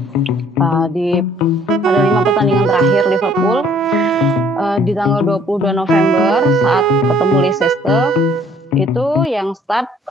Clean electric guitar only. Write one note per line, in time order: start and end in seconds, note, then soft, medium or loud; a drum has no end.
0.15 0.22 C#3 medium
0.29 0.43 B2 medium
0.57 0.65 C#3 medium
0.72 0.87 E3 medium
1.13 1.27 F#3 medium
1.41 1.55 E3 medium
1.69 1.83 G#3 medium
1.97 2.05 C#3 medium
2.12 2.26 B2 medium
2.40 2.47 C#3 medium
2.53 2.67 B2 medium
2.81 2.89 C#3 medium
3.37 3.51 F#3 medium
3.64 muted clean electric guitar stroke loud
3.92 4.07 G#3 medium
4.21 4.29 C#3 medium
4.36 4.51 B2 medium
4.78 4.92 B2 medium
5.05 5.13 C#3 medium
5.20 5.35 E3 medium
5.61 5.76 F#3 medium
5.89 6.04 E3 medium
6.18 6.32 G#3 medium
6.45 6.53 C#3 medium
6.61 6.76 B2 medium
6.90 6.97 C#3 medium
7.02 7.17 B2 medium
7.31 7.39 C#3 medium
7.87 8.02 C#3 medium
8.16 8.30 E3 medium
8.72 8.80 C#3 medium
8.88 9.02 B2 medium
9.15 9.22 C#3 medium